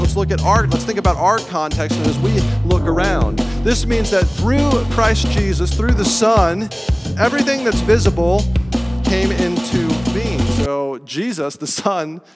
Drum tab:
HH |x---x---x---x---x---x---x---x---|x---x---x---x---o---x---x---x---|x---x---x---x---o---x---x---x---|x---x---x---x-x-x-x-x-x-x---xxx-|
SD |--------o-------------o-o-o-o---|--------o-----o-------o-o-o---o-|--------o-------------o-o-o-o---|--------o---o-o-o-o-o-o-o-o-ooo-|
BD |o-----o-----o-------------------|o-----o-----------o-------------|o-----o-----o-----o-------------|o-----o-------------------------|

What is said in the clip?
Let's look at our, let's think about our context and as we look around. This means that through Christ Jesus, through the Son, everything that's visible came into being. So Jesus, the Son,